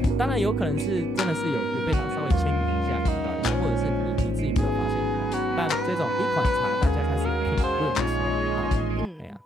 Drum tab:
HH |x-xx-x|x-xx-x|x-xx-x|x-xx-x|
CP |---x--|---x--|---x--|---x--|
BD |o----o|o-o--o|o----o|o-o--o|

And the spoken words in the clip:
当然有可能是真的是有有被他稍微牵引一下、引导一下，或者是你你自己没有发现有没有？但这种一款茶大家开始评论的时候好玩，嗯，对呀。